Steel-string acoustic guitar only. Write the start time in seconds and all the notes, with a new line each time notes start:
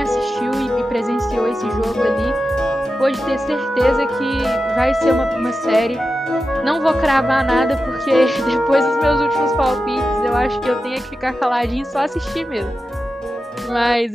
Already playing: G#2
0.05 B3 D#4 G#4
0.35 G#2
0.67 B3 D#4 G#4
0.98 G#2
1.31 B3 D#4 G#4
1.61 G#2
1.94 B3 D#4 G#4
2.24 C#3
2.57 C#4 E4 G#4
2.85 G#2
3.18 C#4 E4 G#4
3.47 G#2
3.80 B3 D#4 G#4
4.09 G#2
4.39 B3 D#4 G#4
4.69 A#2
5.01 A#3 C#4 E4
5.31 A#2
5.63 A#3 C#4 E4
5.94 C#3
6.26 G#3 C#4 E4
6.55 G#2
6.87 G#3 C#4 E4
7.16 A#2
7.49 A#3 C#4 E4
7.77 A#2
8.10 A#3 C#4 E4
8.39 D#3
8.72 A#3 D#4 G4
9.01 A#2
9.35 A#3 D#4 G4
9.63 G#2
9.97 B3 D#4 G#4
10.27 G#2
10.62 B3 D#4 G#4
10.94 B2
11.28 B3 D#4 F#4
11.59 F#2
11.92 B3 D#4 F#4
12.23 A#2
12.57 A#3 C#4 F#4
12.89 A#2
13.22 A#3 C#4 F#4
13.52 B2
13.85 B3 D#4 F#4